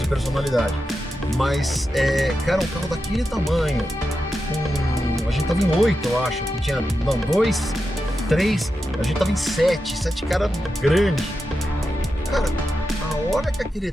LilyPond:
<<
  \new Staff \with { instrumentName = "Synth stab" } { \time 4/4 \key c \mixolydian \tempo 4 = 140 r4 r16 <d' a' d''>16 r2 r8 | r4 r16 <d' a' d''>16 r2 r8 | r4 r16 <d' a' d''>16 r2 r8 | r4 r16 <d' a' d''>16 r2 r8 |
r4 r16 <d' a' d''>16 r4 <d' a' d''>16 r4 r16 | r4 r16 <d' a' d''>16 r2 r8 | r4 r16 <d' a' d''>16 r2 r8 | r4 r16 <d' a' d''>16 r2 r8 | }
  \new Staff \with { instrumentName = "String section" } { \time 4/4 \key c \mixolydian << { d'1 | g'1~ | g'1~ | g'1~ |
g'1 | d'1~ | d'1~ | d'1 | } \\ { <a, d>1~ | <a, d>1~ | <a, d>1~ | <a, d>1~ |
<a, d>1~ | <a, d>1~ | <a, d>1~ | <a, d>1 | } >> }
  \new Staff \with { instrumentName = "Detuned saw bass" } { \clef bass \time 4/4 \key c \mixolydian r16 a,,8 r8 d,8 r2 r16 | r4 r16 d,8 r2 r16 | r16 a,,8 r8 d,8 r4 d,8. r8 | r4 r16 d,8 r2 r16 |
r16 a,,8 r8 d,8 e,,4 f,,8 d,8 r16 | r4 r16 d,8 r2 r16 | r16 a,,8 r8 d,8 r4 d,8. r8 | r4 r16 d,8 r2 r16 | }
  \new Staff \with { instrumentName = "Wobble bass" } { \clef bass \time 4/4 \key c \mixolydian d,16 r2 r8 d,4~ d,16 | d,8 c,8. r2 r8 d,16~ | d,16 r2. r16 c,8 | d,8 c,8. r2 r8 d,16~ |
d,16 r2. r8. | d,8 c,8. r2 r8 d,16~ | d,16 r2. r16 c,8 | d,8 c,8. r2 r8 d,16 | }
  \new DrumStaff \with { instrumentName = "Drums" } \drummode { \time 4/4 <hh bd>8 hh16 ss16 hh8 hh8 <hh sn>8 hh16 ss16 hh8 hh8 | <hh bd>8 hh16 ss16 hh8 hh8 <hh sn>16 ss16 <hh ss>8 hh16 bd16 hh8 | <hh bd>8 hh16 ss16 hh8 hh8 <hh sn>8 hh16 ss16 hh8 hh8 | <hh bd>8 hh16 ss16 hh8 hh8 <hh sn>16 ss16 <hh ss>8 hh16 bd16 hh8 |
<hh bd>8 hh16 ss16 hh8 hh8 <hh sn>8 hh16 ss16 <hh tommh>16 <bd tommh>16 <hh ss sn>16 toml16 | <hh bd>8 hh16 ss16 hh8 hh8 <hh sn>16 ss16 <hh ss>8 hh16 bd16 hh8 | <hh bd>8 hh16 ss16 hh8 hh8 <hh sn>8 hh16 ss16 hh8 hh8 | <hh bd>8 hh16 ss16 hh8 hh8 <hh sn>16 ss16 <hh ss>8 hh16 bd16 hh8 | }
>>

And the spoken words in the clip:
de personalidade. Mas, é, cara, um carro daquele tamanho, com. A gente tava em oito, eu acho, que tinha. Não, dois, três. A gente tava em sete, sete cara grande. Cara, a hora que aquele